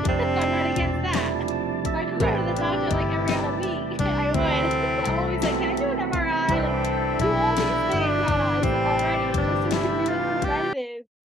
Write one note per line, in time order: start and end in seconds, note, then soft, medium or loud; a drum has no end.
0.00 2.17 D5 medium
0.05 0.73 F1 loud
0.05 0.70 C3 medium
0.05 0.70 F3 medium
0.05 2.19 F3 medium
0.05 0.71 G3 medium
0.05 0.71 A3 medium
0.05 1.10 C4 loud
0.05 4.31 A5 medium
0.05 kick loud
0.05 closed hi-hat medium
0.09 0.72 D4 medium
0.42 closed hi-hat soft
0.76 2.16 E1 medium
0.76 kick medium
0.76 closed hi-hat medium
1.12 1.77 C3 medium
1.12 1.78 F3 medium
1.12 1.78 G3 medium
1.12 1.79 A3 medium
1.12 snare loud
1.12 closed hi-hat medium
1.17 1.79 E4 medium
1.48 1.83 A5 medium
1.48 closed hi-hat soft
1.85 2.19 E5 medium
1.85 kick medium
1.85 closed hi-hat medium
2.19 2.88 A1 medium
2.19 2.84 C3 medium
2.19 2.84 E3 medium
2.19 3.96 E3 medium
2.19 2.85 G3 medium
2.19 2.86 A3 medium
2.19 3.95 C4 medium
2.19 2.60 C4 medium
2.19 4.33 G4 medium
2.19 3.96 G4 medium
2.19 4.32 B4 medium
2.19 kick loud
2.19 closed hi-hat medium
2.24 2.86 B4 medium
2.57 2.94 D4 medium
2.57 closed hi-hat medium
2.91 3.65 G1 medium
2.91 3.63 E4 medium
2.91 kick medium
2.91 closed hi-hat medium
3.26 3.91 C3 medium
3.26 3.92 E3 medium
3.26 3.92 G3 medium
3.26 3.93 A3 medium
3.26 snare loud
3.26 closed hi-hat medium
3.31 3.94 C4 medium
3.63 3.96 E1 medium
3.63 closed hi-hat soft
3.99 4.31 C2 medium
3.99 4.36 D4 loud
3.99 kick medium
3.99 closed hi-hat medium
4.34 5.02 D2 medium
4.34 4.99 C3 medium
4.34 4.99 E3 medium
4.34 6.10 F#3 medium
4.34 5.00 F#3 medium
4.34 5.00 A3 medium
4.34 5.42 C4 loud
4.34 6.10 E4 medium
4.34 6.47 F#4 medium
4.34 6.10 A4 medium
4.34 6.47 E5 medium
4.34 6.47 B5 medium
4.34 kick loud
4.34 closed hi-hat medium
4.39 5.01 B4 medium
4.71 closed hi-hat soft
5.05 6.45 C2 medium
5.05 closed hi-hat medium
5.40 6.05 C3 medium
5.40 6.06 E3 medium
5.40 6.07 F#3 medium
5.40 6.07 A3 medium
5.40 snare loud
5.40 closed hi-hat medium
5.45 5.50 B3 medium
5.52 6.11 C4 medium
5.77 closed hi-hat soft
6.13 kick medium
6.13 closed hi-hat medium
6.48 7.16 C2 loud
6.48 7.13 C3 medium
6.48 8.23 E3 medium
6.48 7.13 E3 medium
6.48 7.14 G3 medium
6.48 7.17 C4 loud
6.48 8.23 D4 medium
6.48 8.61 E4 medium
6.48 8.23 A4 medium
6.48 7.14 B4 medium
6.48 8.61 D5 medium
6.48 10.73 G5 medium
6.48 8.61 B5 medium
6.48 kick loud
6.48 closed hi-hat medium
6.53 7.15 D4 medium
6.85 closed hi-hat medium
7.20 7.87 B1 loud
7.20 7.94 E4 loud
7.20 kick medium
7.20 closed hi-hat medium
7.55 8.20 E3 medium
7.55 8.21 G3 medium
7.55 8.22 B3 medium
7.55 8.20 C4 medium
7.55 snare loud
7.55 closed hi-hat medium
7.60 8.22 D4 medium
7.92 8.25 G1 medium
7.92 8.65 D4 loud
7.92 closed hi-hat soft
8.28 8.60 G1 medium
8.28 kick medium
8.28 closed hi-hat medium
8.61 9.36 A1 loud
8.61 9.26 C3 medium
8.61 9.27 E3 medium
8.61 10.38 G3 medium
8.61 9.28 G3 medium
8.61 10.38 C4 medium
8.61 9.35 C4 loud
8.61 10.73 G4 medium
8.61 10.38 G4 medium
8.61 10.73 B4 medium
8.61 10.73 A5 medium
8.61 kick loud
8.61 closed hi-hat medium
8.65 9.29 A3 medium
8.65 8.71 A#3 medium
8.73 9.32 B4 medium
8.99 closed hi-hat medium
9.34 10.73 G1 medium
9.34 9.74 D4 medium
9.34 kick medium
9.34 closed hi-hat medium
9.68 10.34 C3 medium
9.68 10.34 E3 medium
9.68 10.35 G3 medium
9.68 10.36 A3 medium
9.68 snare loud
9.68 closed hi-hat medium
9.73 10.36 D4 medium
9.73 10.10 E4 medium
10.06 10.46 F4 loud
10.06 closed hi-hat soft
10.42 10.73 G4 loud
10.42 kick medium
10.42 closed hi-hat medium